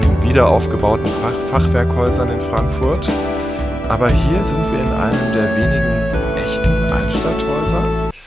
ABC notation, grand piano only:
X:1
M:4/4
L:1/8
Q:1/4=59
K:Edor
V:1 name="Grand piano"
[B,DEG]2 [B,DEG]2 [B,DEG]2 [B,DEG]2 | [A,CEG]2 [A,CEG]2 [A,CEG]2 [A,CEF]2 |]
V:2 name="Grand piano" clef=bass
B,,3 z4 z | [A,,E,]3 z4 z |]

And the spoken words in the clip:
den wiederaufgebauten Fach Fachwerkhäusern in Frankfurt. Aber hier sind wir in einem der wenigen echten Altstadthäuser,